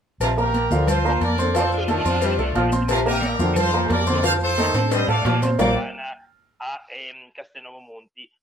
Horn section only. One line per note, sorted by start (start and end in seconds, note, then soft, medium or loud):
0.22 0.29 F4 medium
0.22 0.29 A#4 medium
0.39 0.85 G4 medium
0.39 0.85 A#4 medium
0.90 1.20 F4 medium
0.90 1.20 C5 medium
1.23 1.53 A#4 medium
1.23 1.53 D5 medium
1.56 1.73 A4 medium
1.56 1.73 C5 medium
1.73 2.69 D4 medium
1.73 2.69 F4 medium
2.91 2.98 F4 medium
2.91 2.98 A#4 loud
3.08 3.54 G4 medium
3.08 3.54 A#4 loud
3.57 3.88 F4 medium
3.57 3.89 C5 loud
3.92 4.25 A#4 medium
3.92 4.25 D5 loud
4.26 4.33 C5 medium
4.26 4.33 F5 loud
4.42 4.89 A4 medium
4.42 4.89 C5 loud
4.93 5.09 C5 medium
4.93 5.10 D#5 loud
5.09 5.40 D5 medium
5.09 5.40 F5 medium
5.60 5.75 D5 medium